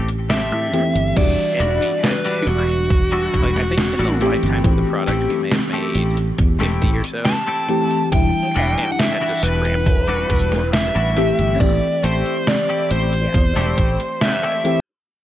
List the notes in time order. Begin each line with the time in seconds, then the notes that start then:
Already playing: A1 E3 A3 C4 G4
0.08 closed hi-hat
0.30 A3 C4 G4 E5, snare, closed hi-hat
0.52 A2, closed hi-hat
0.73 E2 E3 A3 C4 G4, closed hi-hat
0.95 G1, closed hi-hat
1.15 E1 E3 G3 D4 F#4 D5, kick, closed hi-hat, crash
1.60 E1 G3 D4 E4 F#4, closed hi-hat
1.83 closed hi-hat
2.04 B4, snare, closed hi-hat
2.25 G3 D4 E4 F#4, closed hi-hat
2.47 E1 F#4, closed hi-hat
2.69 closed hi-hat
2.91 kick, closed hi-hat
3.12 G3 D4 E4 F#4, closed hi-hat
3.34 E1, kick, closed hi-hat
3.56 snare, closed hi-hat
3.78 snare, closed hi-hat
3.99 A1 G3 D4 E4 F#4, closed hi-hat
4.20 E3 A3 C4 E4 G4, closed hi-hat
4.43 G1, closed hi-hat
4.63 A1 E3 A3 C4 G4, kick, closed hi-hat
5.07 A1 A3 C4 E4 G4, closed hi-hat
5.30 closed hi-hat
5.52 snare, closed hi-hat
5.73 A3 C4 E4 G4, closed hi-hat
5.95 A1, closed hi-hat
6.17 closed hi-hat
6.38 E2, kick, closed hi-hat
6.60 E1 A3 C4 E4 G4, snare, closed hi-hat
6.82 A1, kick, closed hi-hat
7.04 closed hi-hat
7.25 A5, snare, closed hi-hat
7.47 A3 C4 E4 G4, closed hi-hat
7.68 E3 A3 C4 G4, closed hi-hat
7.91 closed hi-hat
8.11 E1 E3 G3 D4 E4 G5, kick, closed hi-hat
8.55 E1 G3 D4 E4 F#4, closed hi-hat
8.78 closed hi-hat
8.92 F#5
8.99 E5, snare, closed hi-hat
9.21 G3 D4 E4 F#4, closed hi-hat
9.43 E1 B4, closed hi-hat
9.65 closed hi-hat
9.86 kick, closed hi-hat
10.08 G3 D4 E4 F#4, closed hi-hat
10.30 E1, kick, closed hi-hat
10.52 snare, closed hi-hat
10.73 E5, snare, closed hi-hat
10.95 A1 G3 D4 E4 F#4, closed hi-hat
11.16 E3 A3 C4 E4 G4, closed hi-hat
11.39 G1, closed hi-hat
11.59 A1 E3 A3 C4 G4 D5, kick, closed hi-hat
12.03 A1 A3 C4 E4 G4 C5, closed hi-hat
12.26 closed hi-hat
12.47 D5, snare, closed hi-hat
12.69 A3 C4 E4 G4, closed hi-hat
12.91 A1 C5, closed hi-hat
13.13 closed hi-hat
13.34 E2, kick, closed hi-hat
13.56 E1 A3 C4 E4 G4, snare, closed hi-hat
13.78 A1, kick, closed hi-hat
14.00 closed hi-hat
14.21 E5, snare, closed hi-hat
14.43 A3 C4 E4 G4, closed hi-hat
14.64 E3 A3 C4 G4, closed hi-hat